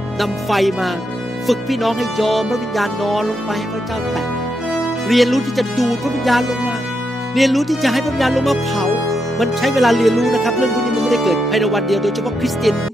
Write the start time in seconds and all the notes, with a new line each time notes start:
Already playing: G#1 E2 B2 G#3 E4 G#4 B4
0.71 B1 B3 B4
1.06 B1 B3 B4
1.76 D2 A2 A3 D4 F#4 D5
2.82 A1 A3 A4
3.16 A1 A3 A4
3.89 E2 B2 G#3 B3 E4 B4
4.58 E4 E5
4.94 B3 B4
5.29 G#3 G#4
5.62 G#3 G#4
5.97 D#2 F#3 B3 F#4 B4
7.72 D#4 D#5
8.08 E2 G#3 E4 E5
8.42 G#4 G#5
9.49 G#4 G#5
9.85 E4 E5
10.19 D2 D3 A3 F#4 A4 A5
10.55 F#4 F#5
10.90 D4 D5
12.31 E2 B2 G#3 E4 G#4 B4